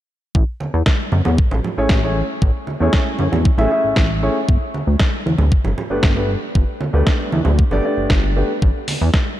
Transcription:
0.35 analog synth bass A1, kick
0.60 high conga
0.74 analog synth bass E2
0.86 kick, snare
1.12 analog synth bass F#2, high conga
1.25 analog synth bass E2, low conga
1.38 analog synth bass A1, kick
1.51 analog synth bass A1, low conga
1.64 low conga
1.77 analog synth bass A1, grand piano A3 C#4 E4 G#4 C#5
1.89 analog synth bass A1, kick, snare
2.03 grand piano A3 C#4 E4 G#4 C#5
2.42 analog synth bass A1, kick
2.67 high conga
2.80 analog synth bass E2, grand piano A3 C#4 E4 G#4 C#5
2.93 kick, snare
3.19 analog synth bass F#2, high conga
3.32 analog synth bass E2, low conga
3.45 kick
3.58 analog synth bass A1, grand piano A3 C#4 E4 G#4 E5, low conga
3.70 grand piano A3 C#4 E4 G#4 E5
3.84 analog synth bass A1
3.96 analog synth bass A1, kick, snare
4.22 grand piano A3 C#4 E4 G#4 C#5
4.49 analog synth bass G1, kick
4.74 high conga
4.87 analog synth bass D2
5.00 kick, snare
5.26 analog synth bass E2, high conga
5.38 analog synth bass D2, low conga
5.52 analog synth bass G1, kick
5.64 analog synth bass G1, low conga
5.78 low conga
5.90 analog synth bass G1, grand piano A3 B3 D4 G4 B4
6.03 analog synth bass G1, kick, snare
6.16 grand piano A3 B3 D4 G4 B4
6.55 analog synth bass G1, kick
6.81 high conga
6.93 analog synth bass D2, grand piano A3 B3 D4 G4 B4
7.07 kick, snare
7.32 analog synth bass E2, high conga
7.45 analog synth bass D2, low conga
7.59 kick
7.71 analog synth bass G1, grand piano A3 B3 D4 G4 D5, low conga
7.84 grand piano A3 B3 D4 G4 D5
7.97 analog synth bass G1
8.10 analog synth bass G1, kick, snare
8.36 grand piano A3 B3 D4 G4 B4
8.62 analog synth bass A1, kick
8.88 open hi-hat, high conga
9.01 analog synth bass E2
9.14 kick, snare

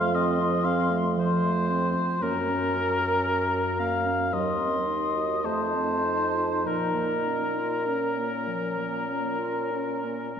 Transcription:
Already playing: bassoon F2, french horn F3, clarinet A3, oboe F5, flute C6
0.13 clarinet C4, oboe D#5
0.40 clarinet F4
0.65 clarinet C4, oboe F5
0.90 clarinet A3
1.17 clarinet F3, oboe C5
1.44 clarinet A3
1.70 clarinet C4
1.96 clarinet F4
2.22 bassoon F#2, clarinet A#3, french horn C#4, oboe A#4, flute A#5
2.49 clarinet C#4
2.75 clarinet F#4
3.02 clarinet A#4
3.27 clarinet F#4
3.54 clarinet C#4
3.79 clarinet A#3, oboe F5
4.06 clarinet C#4
4.32 bassoon D#2, clarinet F#3, french horn D#4, oboe D#5, flute C6
4.58 clarinet C4
4.87 clarinet D#4
5.14 clarinet F#4
5.43 bassoon F2, clarinet A3, oboe C5, flute A5
5.74 clarinet C4
6.03 clarinet D#4
6.34 clarinet F4
6.64 bassoon A#2, clarinet F3, oboe A#4, flute A#5
6.94 clarinet A#3
7.27 clarinet C#4
7.56 clarinet F4
7.87 clarinet C#4, french horn C#4
8.18 clarinet A#3
8.47 clarinet F3
8.78 clarinet A#3
9.09 clarinet C#4
9.38 clarinet F4
9.71 clarinet C#4
10.04 clarinet A#3

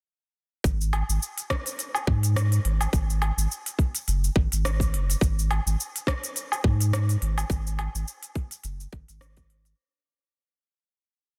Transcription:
0.64 sub bass G#1, kick, open hi-hat, shaker
0.81 shaker
0.93 open hi-hat, low woodblock
1.09 sub bass G#1, shaker
1.23 shaker
1.38 open hi-hat, shaker
1.50 kick, cross-stick, open hi-hat
1.66 open hi-hat, shaker
1.79 open hi-hat, shaker
1.95 low woodblock, shaker
2.07 sub bass G#2, kick
2.23 open hi-hat, shaker
2.36 cross-stick, open hi-hat, shaker
2.52 open hi-hat, shaker
2.65 sub bass G#1, open hi-hat
2.81 open hi-hat, low woodblock, shaker
2.93 sub bass G#1, kick, open hi-hat, shaker
3.10 shaker
3.22 open hi-hat, low woodblock
3.37 sub bass G#1, shaker
3.52 shaker
3.66 open hi-hat, shaker
3.79 kick, open hi-hat
3.95 open hi-hat, shaker
4.08 sub bass F#1, open hi-hat, shaker
4.24 shaker
4.36 sub bass G#1, kick
4.52 sub bass G#1, open hi-hat, shaker
4.65 cross-stick, open hi-hat, shaker
4.80 kick, open hi-hat, shaker
4.93 sub bass F#1, open hi-hat
5.10 open hi-hat, shaker
5.21 sub bass G#1, kick, open hi-hat, shaker
5.39 shaker
5.51 open hi-hat, low woodblock
5.66 sub bass G#1, shaker
5.80 shaker
5.96 open hi-hat, shaker
6.07 kick, cross-stick, open hi-hat
6.23 open hi-hat, shaker
6.36 open hi-hat, shaker
6.52 low woodblock, shaker
6.64 sub bass G#2, kick
6.80 open hi-hat, shaker
6.93 cross-stick, open hi-hat, shaker
7.09 open hi-hat, shaker
7.22 sub bass G#1, open hi-hat
7.38 open hi-hat, low woodblock, shaker
7.50 sub bass G#1, kick, open hi-hat, shaker
7.67 shaker
7.79 open hi-hat, low woodblock
7.95 sub bass G#1, shaker
8.08 shaker
8.23 open hi-hat, shaker
8.35 kick, open hi-hat
8.51 open hi-hat, shaker
8.64 sub bass F#1, open hi-hat, shaker
8.80 shaker
8.92 sub bass G#1, kick, open hi-hat
9.08 sub bass G#1, open hi-hat, shaker
9.21 cross-stick, open hi-hat, shaker
9.37 sub bass G#1, kick, open hi-hat, shaker
9.50 open hi-hat
9.65 open hi-hat, shaker

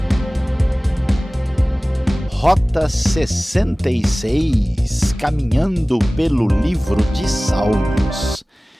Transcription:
0.10 fingered electric bass C2, kick, snare, closed hi-hat
0.35 fingered electric bass C2, open hi-hat
0.47 fingered electric bass C2, closed hi-hat
0.60 fingered electric bass C2, kick, closed hi-hat
0.72 closed hi-hat
0.84 fingered electric bass C2, kick, open hi-hat
0.97 fingered electric bass C2, closed hi-hat
1.09 fingered electric bass C2, kick, snare, closed hi-hat
1.33 fingered electric bass C2, open hi-hat
1.46 closed hi-hat
1.58 fingered electric bass C2, kick, closed hi-hat
1.83 fingered electric bass C2, open hi-hat
1.95 closed hi-hat
2.07 fingered electric bass G1, kick, snare, closed hi-hat
2.32 fingered electric bass G1, open hi-hat
2.44 fingered electric bass G1, closed hi-hat
2.56 fingered electric bass A#1, kick, closed hi-hat
2.69 closed hi-hat
2.81 fingered electric bass A#1, open hi-hat
2.93 fingered electric bass A#1, closed hi-hat
3.06 fingered electric bass A#1, kick, snare, closed hi-hat
3.30 fingered electric bass F2, open hi-hat
3.43 closed hi-hat
3.55 fingered electric bass F2, kick, closed hi-hat
3.79 fingered electric bass F2, open hi-hat
3.92 closed hi-hat
4.04 fingered electric bass A#1, kick, snare, closed hi-hat
4.29 fingered electric bass A#1, open hi-hat
4.41 fingered electric bass A#1, closed hi-hat
4.53 fingered electric bass A#1, kick, closed hi-hat
4.66 closed hi-hat
4.78 fingered electric bass A#1, kick, open hi-hat
4.90 fingered electric bass A#1, closed hi-hat
5.02 fingered electric bass A#1, kick, snare, closed hi-hat
5.27 fingered electric bass A#1, open hi-hat
5.39 closed hi-hat
5.51 fingered electric bass A#2, kick, closed hi-hat
5.64 closed hi-hat
5.76 fingered electric bass A#1, open hi-hat
5.88 closed hi-hat
6.01 fingered electric bass A#1, kick, snare, closed hi-hat
6.25 fingered electric bass A#1, open hi-hat
6.38 fingered electric bass A#2, closed hi-hat
6.50 fingered electric bass C2, tine electric piano C3 G3 C4 D#4 C5, analog synth pad G3 D#4 C5 G5, kick, closed hi-hat
6.62 closed hi-hat
6.74 fingered electric bass C2, open hi-hat
6.87 fingered electric bass C2, tine electric piano C3 G3 C4 D#4 C5, closed hi-hat
6.99 fingered electric bass C2, kick, snare, closed hi-hat
7.24 fingered electric bass G1, tine electric piano C3 G3 C4 D#4 C5, open hi-hat
7.36 closed hi-hat
7.48 fingered electric bass G1, tine electric piano C3 G3 C4 D#4 C5, kick, closed hi-hat
7.73 fingered electric bass G1, tine electric piano C3 G3 C4 D#4 C5, open hi-hat
7.85 closed hi-hat
7.97 fingered electric bass C2, kick, snare, closed hi-hat
8.10 tine electric piano C3 G3 C4 D#4 D5
8.22 fingered electric bass C2, open hi-hat

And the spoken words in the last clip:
Rota 66, caminhando pelo livro de Salmos.